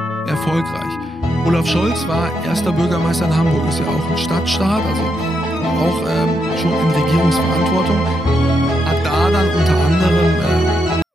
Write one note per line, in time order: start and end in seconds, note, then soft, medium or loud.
0.00 0.35 A2 soft
0.00 0.33 A3 medium
0.00 0.35 A3 soft
0.00 0.35 C#6 soft
0.09 0.20 A4 medium
0.09 4.00 C#5 soft
0.32 1.22 E2 soft
0.32 0.67 E4 soft
0.32 0.99 G#4 medium
0.32 1.01 B5 soft
0.55 4.45 B3 soft
0.78 0.97 E4 medium
0.78 1.67 B4 soft
0.95 1.08 D4 soft
1.01 4.77 G#5 soft
1.09 1.23 E4 soft
1.22 1.85 E2 medium
1.22 1.62 E2 soft
1.22 2.98 E2 soft
1.22 4.71 E3 soft
1.22 4.71 G#3 soft
1.22 1.64 B3 soft
1.22 1.64 B3 medium
1.22 1.31 G#4 soft
1.22 1.31 E5 soft
1.22 1.64 B5 medium
1.45 2.33 G#3 soft
1.45 1.53 G#4 soft
1.45 1.53 E5 soft
1.66 2.06 E2 soft
1.66 1.99 D#4 medium
1.66 2.00 D#4 medium
1.66 1.75 G#4 soft
1.66 2.55 B4 soft
1.66 1.75 E5 soft
1.66 1.99 D#6 medium
1.89 2.77 E4 soft
1.89 1.98 G#4 soft
1.89 1.97 E5 soft
1.99 2.11 C#4 soft
1.99 2.05 C#4 soft
1.99 2.12 C#6 soft
2.10 2.50 E2 soft
2.10 3.86 B2 soft
2.10 2.54 B3 medium
2.10 2.20 G#4 soft
2.10 2.20 E5 soft
2.10 2.55 B5 medium
2.34 3.21 G#3 soft
2.34 2.43 G#4 soft
2.34 2.42 E5 soft
2.54 2.94 E2 soft
2.54 2.88 G#3 medium
2.54 2.88 G#3 soft
2.54 2.65 G#4 soft
2.54 3.42 B4 soft
2.54 2.64 E5 soft
2.54 2.88 G#5 medium
2.77 3.65 E4 soft
2.77 2.85 G#4 soft
2.77 2.86 E5 soft
2.87 2.99 C#4 soft
2.92 3.01 C#6 medium
2.97 3.38 E2 medium
2.97 4.73 E2 soft
2.97 4.74 B3 medium
2.97 4.75 B3 medium
2.97 3.08 G#4 soft
2.97 3.08 E5 soft
2.97 4.75 B5 medium
3.22 4.08 G#3 soft
3.22 3.30 G#4 soft
3.22 3.30 E5 soft
3.42 3.82 E2 medium
3.42 3.53 G#4 soft
3.42 4.29 B4 soft
3.42 3.53 E5 soft
3.66 4.51 E4 soft
3.66 3.74 G#4 soft
3.66 3.75 E5 soft
3.87 4.26 E2 soft
3.87 4.77 B2 soft
3.87 3.95 G#4 soft
3.87 3.95 E5 soft
4.08 4.77 G#3 soft
4.08 4.17 G#4 soft
4.08 4.16 E5 soft
4.30 4.69 E2 medium
4.30 4.39 G#4 soft
4.30 4.77 B4 soft
4.30 4.40 E5 soft
4.53 5.39 E4 soft
4.53 4.61 G#4 soft
4.53 4.61 E5 soft
4.74 5.13 E2 medium
4.74 6.48 E2 soft
4.74 8.08 E3 soft
4.74 8.08 A3 medium
4.74 5.18 C4 medium
4.74 4.84 A4 soft
4.74 4.84 E5 medium
4.74 5.18 C6 medium
4.95 5.82 A3 soft
4.95 5.06 A4 soft
4.95 5.06 E5 soft
5.18 5.57 E2 medium
5.18 5.51 E4 medium
5.18 6.05 A4 soft
5.18 5.27 A4 soft
5.18 5.27 E5 soft
5.18 5.52 E6 medium
5.40 6.27 E4 soft
5.40 5.50 A4 soft
5.40 5.50 E5 soft
5.51 5.63 D#4 medium
5.51 5.64 D#6 medium
5.61 6.01 E2 medium
5.61 7.36 E3 soft
5.61 6.05 C4 medium
5.61 6.07 C4 medium
5.61 5.70 A4 medium
5.61 5.71 E5 medium
5.61 6.08 C6 medium
5.83 6.70 A3 soft
5.83 5.92 A4 soft
5.83 5.92 E5 soft
6.06 6.45 E2 medium
6.06 6.38 A3 medium
6.06 6.39 A3 medium
6.06 6.92 A4 soft
6.06 6.16 A4 soft
6.06 6.16 E5 soft
6.06 6.38 A5 medium
6.28 7.13 E4 soft
6.28 6.36 A4 soft
6.28 6.36 E5 soft
6.39 6.50 E4 medium
6.39 6.51 E6 medium
6.49 8.24 E2 medium
6.49 6.89 E2 medium
6.49 8.25 C4 medium
6.49 8.21 C4 medium
6.49 6.57 A4 medium
6.49 6.58 E5 medium
6.49 8.22 C6 medium
6.71 7.58 A3 soft
6.71 6.80 A4 medium
6.71 6.80 E5 soft
6.93 7.32 E2 medium
6.93 7.80 A4 soft
6.93 7.02 A4 medium
6.93 7.02 E5 soft
7.15 8.02 E4 soft
7.15 7.25 A4 medium
7.15 7.25 E5 medium
7.37 7.76 E2 medium
7.37 8.26 E3 soft
7.37 7.46 A4 medium
7.37 7.46 E5 medium
7.59 8.27 A3 soft
7.59 7.68 A4 soft
7.59 7.69 E5 soft
7.81 8.19 E2 medium
7.81 8.27 A4 soft
7.81 7.91 A4 medium
7.81 7.91 E5 medium
8.03 11.02 E4 soft
8.03 8.13 A4 medium
8.03 8.13 E5 medium
8.25 8.86 E2 medium
8.25 9.11 E2 medium
8.25 8.64 E2 medium
8.25 11.02 E3 medium
8.25 11.02 G#3 medium
8.25 8.68 C#4 medium
8.25 8.34 G#4 medium
8.25 8.35 E5 medium
8.25 8.68 C#6 medium
8.47 9.33 C#4 soft
8.47 8.55 G#4 medium
8.47 8.56 E5 medium
8.68 9.07 E2 medium
8.68 9.54 G#4 soft
8.68 8.77 G#4 medium
8.68 9.01 G#4 medium
8.68 9.02 G#4 medium
8.68 8.76 E5 medium
8.68 9.02 G#6 medium
8.90 8.99 G#4 medium
8.90 8.98 E5 medium
9.02 9.13 A4 medium
9.02 9.13 A6 medium
9.12 9.99 E2 medium
9.12 9.51 E2 medium
9.12 9.20 G#4 medium
9.12 9.56 G#4 medium
9.12 9.21 E5 medium
9.12 9.57 G#6 medium
9.34 10.20 C#4 medium
9.34 9.42 G#4 medium
9.34 9.43 E5 medium
9.56 9.95 E2 medium
9.56 9.90 F#4 medium
9.56 9.89 F#4 medium
9.56 10.42 G#4 medium
9.56 9.66 G#4 medium
9.56 9.66 E5 medium
9.56 9.90 F#6 medium
9.78 9.86 G#4 medium
9.78 9.86 E5 medium
9.89 10.00 E4 medium
9.89 10.01 E4 medium
9.89 10.02 E6 medium
10.00 10.39 E2 medium
10.00 10.87 E2 medium
10.00 10.43 G#4 medium
10.00 10.44 G#4 medium
10.00 10.09 G#4 medium
10.00 10.09 E5 medium
10.00 10.44 G#6 medium
10.22 11.02 C#4 soft
10.22 10.31 G#4 medium
10.22 10.31 E5 medium
10.43 10.83 E2 medium
10.43 10.88 F#4 medium
10.43 11.02 G#4 medium
10.43 10.53 G#4 medium
10.43 10.53 E5 medium
10.43 10.88 F#6 medium
10.67 10.75 G#4 medium
10.67 10.75 E5 medium
10.88 11.02 E2 medium
10.88 11.02 E4 medium
10.88 10.97 G#4 medium
10.88 10.98 E5 medium
10.88 11.02 E6 loud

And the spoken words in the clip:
erfolgreich. Olaf Scholz war erster Bürgermeister in Hamburg, ist ja auch ein Stadtstaat, also war auch ähm, schon in Regierungsverantwortung, hat da dann unter anderem, ähm,